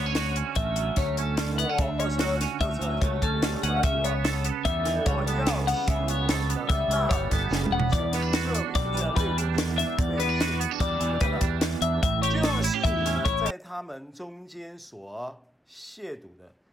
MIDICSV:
0, 0, Header, 1, 5, 480
1, 0, Start_track
1, 0, Tempo, 408998
1, 2098, Time_signature, 5, 2, 24, 8
1, 15851, End_track
2, 0, Start_track
2, 0, Title_t, "Clean electric guitar"
2, 0, Program_c, 0, 27
2, 0, Note_on_c, 0, 73, 60
2, 423, Note_off_c, 0, 73, 0
2, 660, Note_on_c, 0, 76, 65
2, 1140, Note_off_c, 0, 76, 0
2, 1145, Note_on_c, 0, 73, 67
2, 1385, Note_off_c, 0, 73, 0
2, 1385, Note_on_c, 0, 69, 56
2, 1856, Note_on_c, 0, 78, 59
2, 1862, Note_off_c, 0, 69, 0
2, 2102, Note_off_c, 0, 78, 0
2, 2102, Note_on_c, 0, 76, 73
2, 2340, Note_off_c, 0, 76, 0
2, 2342, Note_on_c, 0, 73, 60
2, 2820, Note_off_c, 0, 73, 0
2, 3060, Note_on_c, 0, 76, 59
2, 3538, Note_off_c, 0, 76, 0
2, 3542, Note_on_c, 0, 73, 65
2, 3780, Note_off_c, 0, 73, 0
2, 3789, Note_on_c, 0, 69, 56
2, 4263, Note_off_c, 0, 69, 0
2, 4266, Note_on_c, 0, 78, 66
2, 4501, Note_off_c, 0, 78, 0
2, 4506, Note_on_c, 0, 76, 73
2, 4741, Note_off_c, 0, 76, 0
2, 4744, Note_on_c, 0, 73, 68
2, 5220, Note_off_c, 0, 73, 0
2, 5457, Note_on_c, 0, 76, 68
2, 5937, Note_off_c, 0, 76, 0
2, 5943, Note_on_c, 0, 73, 71
2, 6178, Note_off_c, 0, 73, 0
2, 6178, Note_on_c, 0, 69, 64
2, 6658, Note_off_c, 0, 69, 0
2, 6658, Note_on_c, 0, 78, 64
2, 6905, Note_off_c, 0, 78, 0
2, 6905, Note_on_c, 0, 76, 74
2, 7145, Note_off_c, 0, 76, 0
2, 7145, Note_on_c, 0, 73, 63
2, 7622, Note_off_c, 0, 73, 0
2, 7849, Note_on_c, 0, 76, 68
2, 8324, Note_on_c, 0, 73, 69
2, 8334, Note_off_c, 0, 76, 0
2, 8580, Note_off_c, 0, 73, 0
2, 8580, Note_on_c, 0, 69, 64
2, 9060, Note_off_c, 0, 69, 0
2, 9064, Note_on_c, 0, 78, 63
2, 9294, Note_off_c, 0, 78, 0
2, 9298, Note_on_c, 0, 74, 73
2, 9543, Note_off_c, 0, 74, 0
2, 9543, Note_on_c, 0, 71, 70
2, 10022, Note_off_c, 0, 71, 0
2, 10273, Note_on_c, 0, 74, 72
2, 10748, Note_off_c, 0, 74, 0
2, 10754, Note_on_c, 0, 71, 75
2, 10988, Note_off_c, 0, 71, 0
2, 11476, Note_on_c, 0, 76, 70
2, 11719, Note_off_c, 0, 76, 0
2, 11719, Note_on_c, 0, 74, 72
2, 11951, Note_off_c, 0, 74, 0
2, 11966, Note_on_c, 0, 71, 68
2, 12435, Note_off_c, 0, 71, 0
2, 12685, Note_on_c, 0, 74, 72
2, 13155, Note_off_c, 0, 74, 0
2, 13157, Note_on_c, 0, 71, 67
2, 13391, Note_off_c, 0, 71, 0
2, 13873, Note_on_c, 0, 76, 68
2, 14102, Note_off_c, 0, 76, 0
2, 14116, Note_on_c, 0, 76, 75
2, 14338, Note_off_c, 0, 76, 0
2, 14342, Note_on_c, 0, 73, 70
2, 14824, Note_off_c, 0, 73, 0
2, 15064, Note_on_c, 0, 76, 71
2, 15542, Note_off_c, 0, 76, 0
2, 15547, Note_on_c, 0, 73, 76
2, 15787, Note_off_c, 0, 73, 0
2, 15791, Note_on_c, 0, 69, 64
2, 15851, Note_off_c, 0, 69, 0
2, 15851, End_track
3, 0, Start_track
3, 0, Title_t, "Clean electric guitar"
3, 0, Program_c, 1, 27
3, 0, Note_on_c, 1, 50, 58
3, 71, Note_on_c, 1, 61, 37
3, 193, Note_on_c, 1, 66, 45
3, 413, Note_off_c, 1, 61, 0
3, 427, Note_on_c, 1, 61, 45
3, 661, Note_on_c, 1, 57, 49
3, 888, Note_on_c, 1, 54, 43
3, 1138, Note_off_c, 1, 57, 0
3, 1142, Note_on_c, 1, 57, 48
3, 1384, Note_off_c, 1, 61, 0
3, 1389, Note_on_c, 1, 61, 46
3, 1603, Note_off_c, 1, 50, 0
3, 1618, Note_on_c, 1, 50, 61
3, 1858, Note_off_c, 1, 61, 0
3, 1863, Note_on_c, 1, 59, 47
3, 1986, Note_off_c, 1, 59, 0
3, 1986, Note_on_c, 1, 61, 41
3, 2063, Note_off_c, 1, 54, 0
3, 2069, Note_off_c, 1, 50, 0
3, 2075, Note_off_c, 1, 66, 0
3, 2100, Note_on_c, 1, 50, 58
3, 2102, Note_off_c, 1, 61, 0
3, 2349, Note_on_c, 1, 61, 45
3, 2581, Note_on_c, 1, 66, 49
3, 2828, Note_off_c, 1, 61, 0
3, 2832, Note_on_c, 1, 61, 45
3, 3065, Note_off_c, 1, 57, 0
3, 3070, Note_on_c, 1, 57, 48
3, 3313, Note_on_c, 1, 54, 45
3, 3559, Note_off_c, 1, 57, 0
3, 3563, Note_on_c, 1, 57, 47
3, 3783, Note_off_c, 1, 61, 0
3, 3787, Note_on_c, 1, 61, 45
3, 4006, Note_off_c, 1, 50, 0
3, 4020, Note_on_c, 1, 50, 58
3, 4261, Note_off_c, 1, 61, 0
3, 4265, Note_on_c, 1, 61, 45
3, 4469, Note_off_c, 1, 50, 0
3, 4469, Note_off_c, 1, 66, 0
3, 4476, Note_off_c, 1, 54, 0
3, 4504, Note_on_c, 1, 49, 60
3, 4750, Note_off_c, 1, 61, 0
3, 4755, Note_on_c, 1, 59, 47
3, 4790, Note_off_c, 1, 57, 0
3, 4979, Note_on_c, 1, 69, 52
3, 5216, Note_off_c, 1, 59, 0
3, 5221, Note_on_c, 1, 59, 45
3, 5458, Note_on_c, 1, 55, 50
3, 5695, Note_on_c, 1, 52, 56
3, 5700, Note_off_c, 1, 49, 0
3, 5947, Note_off_c, 1, 55, 0
3, 5951, Note_on_c, 1, 55, 52
3, 6192, Note_off_c, 1, 59, 0
3, 6196, Note_on_c, 1, 59, 50
3, 6419, Note_on_c, 1, 49, 67
3, 6656, Note_off_c, 1, 59, 0
3, 6660, Note_on_c, 1, 59, 48
3, 6869, Note_off_c, 1, 49, 0
3, 6869, Note_off_c, 1, 69, 0
3, 6899, Note_on_c, 1, 49, 65
3, 7153, Note_off_c, 1, 59, 0
3, 7158, Note_on_c, 1, 59, 54
3, 7395, Note_on_c, 1, 69, 53
3, 7614, Note_off_c, 1, 59, 0
3, 7619, Note_on_c, 1, 59, 47
3, 7864, Note_off_c, 1, 55, 0
3, 7869, Note_on_c, 1, 55, 56
3, 8093, Note_off_c, 1, 52, 0
3, 8098, Note_on_c, 1, 52, 51
3, 8099, Note_off_c, 1, 49, 0
3, 8340, Note_off_c, 1, 55, 0
3, 8345, Note_on_c, 1, 55, 51
3, 8584, Note_off_c, 1, 59, 0
3, 8589, Note_on_c, 1, 59, 48
3, 8818, Note_on_c, 1, 49, 61
3, 9077, Note_off_c, 1, 59, 0
3, 9081, Note_on_c, 1, 59, 51
3, 9271, Note_off_c, 1, 49, 0
3, 9280, Note_off_c, 1, 69, 0
3, 9308, Note_on_c, 1, 40, 63
3, 9549, Note_off_c, 1, 59, 0
3, 9553, Note_on_c, 1, 59, 47
3, 9651, Note_off_c, 1, 59, 0
3, 9651, Note_on_c, 1, 62, 39
3, 9686, Note_off_c, 1, 52, 0
3, 9783, Note_on_c, 1, 66, 52
3, 10010, Note_off_c, 1, 62, 0
3, 10024, Note_on_c, 1, 62, 48
3, 10262, Note_off_c, 1, 55, 0
3, 10267, Note_on_c, 1, 55, 48
3, 10496, Note_on_c, 1, 52, 50
3, 10748, Note_off_c, 1, 55, 0
3, 10753, Note_on_c, 1, 55, 54
3, 10984, Note_off_c, 1, 62, 0
3, 11007, Note_on_c, 1, 62, 46
3, 11196, Note_off_c, 1, 40, 0
3, 11210, Note_on_c, 1, 40, 64
3, 11441, Note_off_c, 1, 62, 0
3, 11455, Note_on_c, 1, 62, 52
3, 11671, Note_off_c, 1, 62, 0
3, 11676, Note_off_c, 1, 66, 0
3, 11687, Note_off_c, 1, 40, 0
3, 11701, Note_on_c, 1, 40, 64
3, 11941, Note_on_c, 1, 59, 52
3, 12076, Note_off_c, 1, 59, 0
3, 12076, Note_on_c, 1, 62, 44
3, 12111, Note_off_c, 1, 52, 0
3, 12215, Note_on_c, 1, 66, 52
3, 12430, Note_off_c, 1, 62, 0
3, 12436, Note_on_c, 1, 59, 54
3, 12571, Note_off_c, 1, 59, 0
3, 12571, Note_on_c, 1, 62, 46
3, 12677, Note_off_c, 1, 55, 0
3, 12682, Note_on_c, 1, 55, 58
3, 12905, Note_on_c, 1, 52, 54
3, 13167, Note_off_c, 1, 55, 0
3, 13172, Note_on_c, 1, 55, 53
3, 13381, Note_off_c, 1, 62, 0
3, 13395, Note_on_c, 1, 62, 50
3, 13616, Note_off_c, 1, 40, 0
3, 13630, Note_on_c, 1, 40, 68
3, 13870, Note_off_c, 1, 62, 0
3, 13891, Note_on_c, 1, 62, 47
3, 14077, Note_off_c, 1, 52, 0
3, 14090, Note_off_c, 1, 62, 0
3, 14092, Note_off_c, 1, 66, 0
3, 14108, Note_off_c, 1, 40, 0
3, 14123, Note_on_c, 1, 45, 67
3, 14358, Note_on_c, 1, 67, 60
3, 14596, Note_off_c, 1, 67, 0
3, 14600, Note_on_c, 1, 69, 56
3, 14828, Note_off_c, 1, 69, 0
3, 14832, Note_on_c, 1, 64, 61
3, 14947, Note_off_c, 1, 64, 0
3, 14947, Note_on_c, 1, 67, 59
3, 15073, Note_on_c, 1, 64, 58
3, 15317, Note_off_c, 1, 55, 0
3, 15322, Note_on_c, 1, 61, 50
3, 15536, Note_off_c, 1, 64, 0
3, 15550, Note_on_c, 1, 64, 54
3, 15783, Note_off_c, 1, 67, 0
3, 15797, Note_on_c, 1, 67, 59
3, 15851, Note_off_c, 1, 45, 0
3, 15851, Note_off_c, 1, 61, 0
3, 15851, Note_off_c, 1, 64, 0
3, 15851, Note_off_c, 1, 67, 0
3, 15851, End_track
4, 0, Start_track
4, 0, Title_t, "Fingered electric bass"
4, 0, Program_c, 2, 33
4, 0, Note_on_c, 2, 38, 78
4, 483, Note_off_c, 2, 38, 0
4, 655, Note_on_c, 2, 33, 80
4, 1046, Note_off_c, 2, 33, 0
4, 1134, Note_on_c, 2, 38, 73
4, 1913, Note_off_c, 2, 38, 0
4, 2096, Note_on_c, 2, 38, 77
4, 2874, Note_off_c, 2, 38, 0
4, 3053, Note_on_c, 2, 38, 77
4, 3249, Note_off_c, 2, 38, 0
4, 3296, Note_on_c, 2, 38, 79
4, 3491, Note_off_c, 2, 38, 0
4, 3538, Note_on_c, 2, 37, 81
4, 3732, Note_off_c, 2, 37, 0
4, 3773, Note_on_c, 2, 38, 74
4, 4164, Note_off_c, 2, 38, 0
4, 4261, Note_on_c, 2, 38, 69
4, 4453, Note_off_c, 2, 38, 0
4, 4498, Note_on_c, 2, 37, 81
4, 5276, Note_off_c, 2, 37, 0
4, 5454, Note_on_c, 2, 40, 88
4, 5844, Note_off_c, 2, 40, 0
4, 5944, Note_on_c, 2, 37, 88
4, 6719, Note_off_c, 2, 37, 0
4, 6901, Note_on_c, 2, 37, 81
4, 7678, Note_off_c, 2, 37, 0
4, 7857, Note_on_c, 2, 37, 85
4, 8052, Note_off_c, 2, 37, 0
4, 8073, Note_on_c, 2, 37, 83
4, 8278, Note_off_c, 2, 37, 0
4, 8337, Note_on_c, 2, 31, 73
4, 8533, Note_off_c, 2, 31, 0
4, 8579, Note_on_c, 2, 31, 73
4, 8796, Note_off_c, 2, 31, 0
4, 8807, Note_on_c, 2, 30, 76
4, 9029, Note_off_c, 2, 30, 0
4, 9038, Note_on_c, 2, 28, 66
4, 9264, Note_off_c, 2, 28, 0
4, 9302, Note_on_c, 2, 40, 87
4, 10080, Note_off_c, 2, 40, 0
4, 10265, Note_on_c, 2, 35, 84
4, 10654, Note_off_c, 2, 35, 0
4, 10753, Note_on_c, 2, 40, 88
4, 11528, Note_off_c, 2, 40, 0
4, 11720, Note_on_c, 2, 40, 83
4, 12492, Note_off_c, 2, 40, 0
4, 12675, Note_on_c, 2, 40, 95
4, 12866, Note_off_c, 2, 40, 0
4, 12916, Note_on_c, 2, 40, 93
4, 13106, Note_off_c, 2, 40, 0
4, 13160, Note_on_c, 2, 38, 82
4, 13349, Note_off_c, 2, 38, 0
4, 13393, Note_on_c, 2, 40, 73
4, 13779, Note_off_c, 2, 40, 0
4, 13863, Note_on_c, 2, 40, 74
4, 14059, Note_off_c, 2, 40, 0
4, 14109, Note_on_c, 2, 33, 92
4, 14886, Note_off_c, 2, 33, 0
4, 15072, Note_on_c, 2, 40, 93
4, 15459, Note_off_c, 2, 40, 0
4, 15550, Note_on_c, 2, 33, 82
4, 15851, Note_off_c, 2, 33, 0
4, 15851, End_track
5, 0, Start_track
5, 0, Title_t, "Drums"
5, 175, Note_on_c, 9, 42, 65
5, 178, Note_on_c, 9, 38, 85
5, 292, Note_off_c, 9, 42, 0
5, 296, Note_off_c, 9, 38, 0
5, 420, Note_on_c, 9, 42, 50
5, 538, Note_off_c, 9, 42, 0
5, 650, Note_on_c, 9, 42, 60
5, 659, Note_on_c, 9, 36, 77
5, 767, Note_off_c, 9, 42, 0
5, 777, Note_off_c, 9, 36, 0
5, 891, Note_on_c, 9, 42, 53
5, 1009, Note_off_c, 9, 42, 0
5, 1129, Note_on_c, 9, 42, 67
5, 1133, Note_on_c, 9, 38, 27
5, 1137, Note_on_c, 9, 36, 78
5, 1247, Note_off_c, 9, 42, 0
5, 1250, Note_off_c, 9, 38, 0
5, 1254, Note_off_c, 9, 36, 0
5, 1377, Note_on_c, 9, 42, 47
5, 1495, Note_off_c, 9, 42, 0
5, 1612, Note_on_c, 9, 42, 70
5, 1615, Note_on_c, 9, 38, 96
5, 1729, Note_off_c, 9, 42, 0
5, 1733, Note_off_c, 9, 38, 0
5, 1861, Note_on_c, 9, 42, 57
5, 1978, Note_off_c, 9, 42, 0
5, 2094, Note_on_c, 9, 42, 71
5, 2096, Note_on_c, 9, 36, 92
5, 2211, Note_off_c, 9, 42, 0
5, 2213, Note_off_c, 9, 36, 0
5, 2344, Note_on_c, 9, 42, 46
5, 2461, Note_off_c, 9, 42, 0
5, 2571, Note_on_c, 9, 42, 66
5, 2575, Note_on_c, 9, 38, 93
5, 2688, Note_off_c, 9, 42, 0
5, 2692, Note_off_c, 9, 38, 0
5, 2825, Note_on_c, 9, 42, 49
5, 2828, Note_on_c, 9, 38, 29
5, 2942, Note_off_c, 9, 42, 0
5, 2946, Note_off_c, 9, 38, 0
5, 3059, Note_on_c, 9, 36, 84
5, 3061, Note_on_c, 9, 42, 57
5, 3176, Note_off_c, 9, 36, 0
5, 3179, Note_off_c, 9, 42, 0
5, 3304, Note_on_c, 9, 42, 47
5, 3421, Note_off_c, 9, 42, 0
5, 3539, Note_on_c, 9, 36, 86
5, 3543, Note_on_c, 9, 42, 66
5, 3657, Note_off_c, 9, 36, 0
5, 3661, Note_off_c, 9, 42, 0
5, 3779, Note_on_c, 9, 36, 56
5, 3782, Note_on_c, 9, 42, 51
5, 3896, Note_off_c, 9, 36, 0
5, 3899, Note_off_c, 9, 42, 0
5, 4019, Note_on_c, 9, 42, 75
5, 4022, Note_on_c, 9, 38, 100
5, 4136, Note_off_c, 9, 42, 0
5, 4140, Note_off_c, 9, 38, 0
5, 4264, Note_on_c, 9, 42, 52
5, 4382, Note_off_c, 9, 42, 0
5, 4497, Note_on_c, 9, 42, 71
5, 4502, Note_on_c, 9, 36, 93
5, 4614, Note_off_c, 9, 42, 0
5, 4619, Note_off_c, 9, 36, 0
5, 4746, Note_on_c, 9, 42, 53
5, 4863, Note_off_c, 9, 42, 0
5, 4983, Note_on_c, 9, 42, 64
5, 4987, Note_on_c, 9, 38, 86
5, 5100, Note_off_c, 9, 42, 0
5, 5104, Note_off_c, 9, 38, 0
5, 5216, Note_on_c, 9, 42, 56
5, 5333, Note_off_c, 9, 42, 0
5, 5458, Note_on_c, 9, 42, 68
5, 5460, Note_on_c, 9, 36, 80
5, 5575, Note_off_c, 9, 42, 0
5, 5577, Note_off_c, 9, 36, 0
5, 5697, Note_on_c, 9, 42, 56
5, 5700, Note_on_c, 9, 38, 28
5, 5814, Note_off_c, 9, 42, 0
5, 5818, Note_off_c, 9, 38, 0
5, 5938, Note_on_c, 9, 42, 70
5, 5941, Note_on_c, 9, 36, 85
5, 6055, Note_off_c, 9, 42, 0
5, 6058, Note_off_c, 9, 36, 0
5, 6189, Note_on_c, 9, 42, 55
5, 6306, Note_off_c, 9, 42, 0
5, 6415, Note_on_c, 9, 42, 80
5, 6418, Note_on_c, 9, 38, 100
5, 6532, Note_off_c, 9, 42, 0
5, 6535, Note_off_c, 9, 38, 0
5, 6664, Note_on_c, 9, 42, 52
5, 6781, Note_off_c, 9, 42, 0
5, 6896, Note_on_c, 9, 42, 68
5, 6898, Note_on_c, 9, 36, 89
5, 7014, Note_off_c, 9, 42, 0
5, 7015, Note_off_c, 9, 36, 0
5, 7138, Note_on_c, 9, 42, 51
5, 7256, Note_off_c, 9, 42, 0
5, 7379, Note_on_c, 9, 42, 65
5, 7383, Note_on_c, 9, 38, 90
5, 7497, Note_off_c, 9, 42, 0
5, 7500, Note_off_c, 9, 38, 0
5, 7626, Note_on_c, 9, 42, 49
5, 7743, Note_off_c, 9, 42, 0
5, 7857, Note_on_c, 9, 42, 63
5, 7858, Note_on_c, 9, 36, 84
5, 7974, Note_off_c, 9, 42, 0
5, 7976, Note_off_c, 9, 36, 0
5, 8109, Note_on_c, 9, 42, 51
5, 8226, Note_off_c, 9, 42, 0
5, 8341, Note_on_c, 9, 36, 89
5, 8345, Note_on_c, 9, 42, 66
5, 8459, Note_off_c, 9, 36, 0
5, 8462, Note_off_c, 9, 42, 0
5, 8582, Note_on_c, 9, 42, 46
5, 8585, Note_on_c, 9, 36, 56
5, 8586, Note_on_c, 9, 38, 28
5, 8700, Note_off_c, 9, 42, 0
5, 8702, Note_off_c, 9, 36, 0
5, 8703, Note_off_c, 9, 38, 0
5, 8831, Note_on_c, 9, 38, 53
5, 8949, Note_off_c, 9, 38, 0
5, 8990, Note_on_c, 9, 47, 50
5, 9108, Note_off_c, 9, 47, 0
5, 9149, Note_on_c, 9, 43, 77
5, 9266, Note_off_c, 9, 43, 0
5, 9305, Note_on_c, 9, 36, 97
5, 9307, Note_on_c, 9, 42, 74
5, 9422, Note_off_c, 9, 36, 0
5, 9425, Note_off_c, 9, 42, 0
5, 9540, Note_on_c, 9, 42, 49
5, 9544, Note_on_c, 9, 38, 30
5, 9658, Note_off_c, 9, 42, 0
5, 9661, Note_off_c, 9, 38, 0
5, 9779, Note_on_c, 9, 42, 75
5, 9783, Note_on_c, 9, 38, 95
5, 9897, Note_off_c, 9, 42, 0
5, 9900, Note_off_c, 9, 38, 0
5, 10028, Note_on_c, 9, 42, 57
5, 10145, Note_off_c, 9, 42, 0
5, 10270, Note_on_c, 9, 42, 70
5, 10272, Note_on_c, 9, 36, 85
5, 10273, Note_on_c, 9, 38, 27
5, 10387, Note_off_c, 9, 42, 0
5, 10389, Note_off_c, 9, 36, 0
5, 10391, Note_off_c, 9, 38, 0
5, 10528, Note_on_c, 9, 42, 56
5, 10646, Note_off_c, 9, 42, 0
5, 10756, Note_on_c, 9, 36, 88
5, 10766, Note_on_c, 9, 42, 73
5, 10874, Note_off_c, 9, 36, 0
5, 10883, Note_off_c, 9, 42, 0
5, 11009, Note_on_c, 9, 42, 53
5, 11126, Note_off_c, 9, 42, 0
5, 11244, Note_on_c, 9, 42, 80
5, 11247, Note_on_c, 9, 38, 100
5, 11361, Note_off_c, 9, 42, 0
5, 11364, Note_off_c, 9, 38, 0
5, 11490, Note_on_c, 9, 42, 53
5, 11494, Note_on_c, 9, 38, 29
5, 11608, Note_off_c, 9, 42, 0
5, 11611, Note_off_c, 9, 38, 0
5, 11719, Note_on_c, 9, 36, 100
5, 11722, Note_on_c, 9, 42, 68
5, 11836, Note_off_c, 9, 36, 0
5, 11839, Note_off_c, 9, 42, 0
5, 11967, Note_on_c, 9, 42, 50
5, 11971, Note_on_c, 9, 38, 29
5, 12085, Note_off_c, 9, 42, 0
5, 12088, Note_off_c, 9, 38, 0
5, 12210, Note_on_c, 9, 42, 61
5, 12214, Note_on_c, 9, 38, 91
5, 12328, Note_off_c, 9, 42, 0
5, 12331, Note_off_c, 9, 38, 0
5, 12451, Note_on_c, 9, 42, 55
5, 12568, Note_off_c, 9, 42, 0
5, 12678, Note_on_c, 9, 36, 83
5, 12679, Note_on_c, 9, 42, 63
5, 12796, Note_off_c, 9, 36, 0
5, 12796, Note_off_c, 9, 42, 0
5, 12917, Note_on_c, 9, 42, 50
5, 13034, Note_off_c, 9, 42, 0
5, 13150, Note_on_c, 9, 42, 68
5, 13156, Note_on_c, 9, 36, 88
5, 13268, Note_off_c, 9, 42, 0
5, 13274, Note_off_c, 9, 36, 0
5, 13389, Note_on_c, 9, 42, 51
5, 13394, Note_on_c, 9, 36, 62
5, 13507, Note_off_c, 9, 42, 0
5, 13511, Note_off_c, 9, 36, 0
5, 13628, Note_on_c, 9, 42, 81
5, 13631, Note_on_c, 9, 38, 94
5, 13745, Note_off_c, 9, 42, 0
5, 13748, Note_off_c, 9, 38, 0
5, 13868, Note_on_c, 9, 42, 59
5, 13986, Note_off_c, 9, 42, 0
5, 14116, Note_on_c, 9, 36, 98
5, 14116, Note_on_c, 9, 42, 79
5, 14233, Note_off_c, 9, 36, 0
5, 14233, Note_off_c, 9, 42, 0
5, 14354, Note_on_c, 9, 42, 57
5, 14471, Note_off_c, 9, 42, 0
5, 14592, Note_on_c, 9, 42, 73
5, 14596, Note_on_c, 9, 38, 92
5, 14710, Note_off_c, 9, 42, 0
5, 14713, Note_off_c, 9, 38, 0
5, 14836, Note_on_c, 9, 42, 61
5, 14953, Note_off_c, 9, 42, 0
5, 15076, Note_on_c, 9, 36, 89
5, 15083, Note_on_c, 9, 42, 72
5, 15193, Note_off_c, 9, 36, 0
5, 15200, Note_off_c, 9, 42, 0
5, 15324, Note_on_c, 9, 42, 56
5, 15327, Note_on_c, 9, 38, 30
5, 15441, Note_off_c, 9, 42, 0
5, 15445, Note_off_c, 9, 38, 0
5, 15557, Note_on_c, 9, 36, 96
5, 15561, Note_on_c, 9, 42, 68
5, 15674, Note_off_c, 9, 36, 0
5, 15679, Note_off_c, 9, 42, 0
5, 15796, Note_on_c, 9, 42, 52
5, 15851, Note_off_c, 9, 42, 0
5, 15851, End_track
0, 0, End_of_file